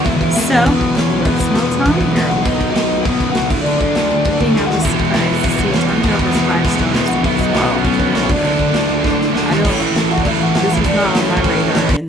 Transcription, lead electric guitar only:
\new Staff \with { instrumentName = "Lead electric guitar" } { \time 4/4 \key e \mixolydian \tempo 4 = 200 << { e''8 e''8 e''8 cis''8 b'4 cis''4 | b'8 b'2 b'8 b'8 fis''8 | dis''4 dis''4 b'4 fis''8 e''8 | d''8 d''2 a'4 fis''8 |
e''4 e''4 b'4 cis''8 b'8~ | b'8 b'2 b'4 fis''8 | e''8 dis''8 dis''8 cis''4 cis''4 d''8~ | d''2. r4 |
cis''8 e''4 fis''16. d''32 e''8 fis''8 fis''8 e''8 | d''8 cis''8 cis''2~ cis''8 r8 | } \\ { e'8 e'8 e'8 cis'8 b4 cis'4 | b8 b2 b8 b8 fis'8 | dis'4 dis'4 b4 fis'8 e'8 | d'8 d'2 a4 fis'8 |
e'4 e'4 b4 cis'8 b8~ | b8 b2 b4 fis'8 | e'8 dis'8 dis'8 cis'4 cis'4 d'8~ | d'2. r4 |
cis'8 e'4 fis'8 e'8 fis'8 fis'8 e'8 | d'8 cis'8 cis'2~ cis'8 r8 | } >> }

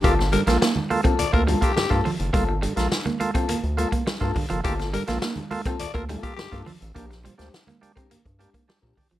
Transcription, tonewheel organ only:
\new Staff \with { instrumentName = "Tonewheel organ" } { \time 4/4 \key g \minor \tempo 4 = 104 <bes f' a'>16 r16 <g, d>16 <bes f' a'>16 r8 <bes f' a'>16 r8 <bes f' a'>16 <g, d>16 <bes f' a'>16 <g, d>16 <bes f' a'>16 <f' a'>16 r16 | <bes f' a'>16 r16 <g, d>16 <bes f' a'>16 r8 <bes f' a'>16 r8. <bes f' a'>16 r8 <bes f' a'>16 <g, d>16 <bes f' a'>16 | <bes f' a'>16 r16 <g, d>16 <bes f' a'>16 r8 <bes f' a'>16 r8 <bes f' a'>16 <g, d>16 <bes f' a'>16 <g, d>16 <bes f' a'>16 <f' a'>16 r16 | <bes d' g'>16 r16 <bes, f>16 <bes d' g'>16 r8 <bes d' g'>16 r8. <bes d' g'>16 r16 <d' g'>16 <bes, f>16 <d' g'>16 r16 | }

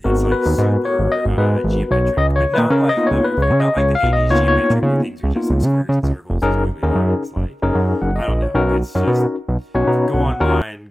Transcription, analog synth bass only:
\new Staff \with { instrumentName = "Analog synth bass" } { \clef bass \time 4/4 \key des \mixolydian \tempo 4 = 113 aes,,8. ees,16 aes,8 r16 aes,,16 r16 aes,,16 aes,8 aes,,8 ces,8 | des,8. bes,16 des8 r16 des,16 r16 des,16 des8 des,8 ces,8 | des,8. bes,16 des8 r16 des,16 r16 des,16 des8 des16 des,16 r16 f,,16 | ges,,8. ees,16 ges,8 r16 ges,,16 r16 ges,,16 ges,8 ges,,8 bes,,8 |
b,,8. fis,16 b,8 r16 b,,16 r16 b,,16 b,8 b,,8 ees,8 | }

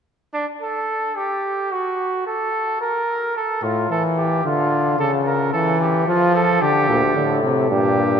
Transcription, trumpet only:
\new Staff \with { instrumentName = "Trumpet" } { \time 3/4 \key g \minor \tempo 4 = 110 r8 d'8 a'4 g'4 | fis'4 a'4 bes'4 | a'8 f'8 a'8 g'8 f'4 | a'8 bes'8 a'8 g'8 f'8 a'8 |
g'4. r8 g'4 | }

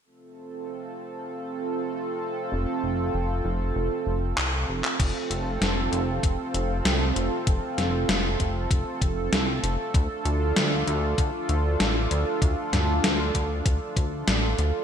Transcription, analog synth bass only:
\new Staff \with { instrumentName = "Analog synth bass" } { \clef bass \time 4/4 \key f \major \tempo 4 = 97 r1 | f,,8 f,,8 f,,8 f,,8 f,,8 f,,8 c,8 f,,8 | f,,8 f,,8 f,,8 f,,8 f,,8 f,,8 c,8 f,,8 | f,,8 f,,8 f,,8 f,,8 f,,8 f,,8 c,8 f,,8 |
d,8 d,8 d,8 d,8 d,8 d,8 a,,8 d,8 | d,8 d,8 d,8 d,8 d,8 d,8 a,,8 d,8 | }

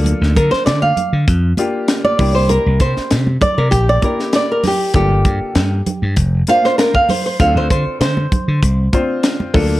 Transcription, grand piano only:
\new Staff \with { instrumentName = "Grand piano" } { \time 4/4 \key g \minor \tempo 4 = 98 <bes d' f' a'>4 r4. <bes d' f' g'>4 <bes d' e' g'>8~ | <bes d' e' g'>4 r4. <bes d' e' g'>4 r8 | <bes d' f' a'>4. r4 <bes d' f' c''>4 r8 | <c' d' f' a'>4. r4 <c' d' f' c''>4 <bes d' f' a'>8 | }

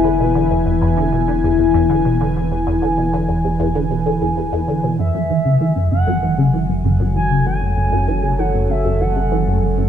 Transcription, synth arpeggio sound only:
\new Staff \with { instrumentName = "Synth arpeggio sound" } { \clef bass \time 4/4 \key e \mixolydian \tempo 4 = 97 d16 b,16 d16 e,16 e,16 e,16 d16 b,16 d16 e,16 e,16 e,16 d16 b,16 d16 e,16 | e,16 e,16 d16 b,16 d16 e,16 e,16 e,16 d16 b,16 d16 e,16 e,16 e,16 d16 b,16 | fis,16 fis,16 e16 cis16 e16 fis,16 fis,16 fis,16 e16 cis16 e16 fis,16 fis,16 fis,16 e16 cis16 | e16 fis,16 fis,16 fis,16 e16 cis16 e16 fis,16 fis,16 fis,16 e16 cis16 e16 fis,16 fis,16 fis,16 | }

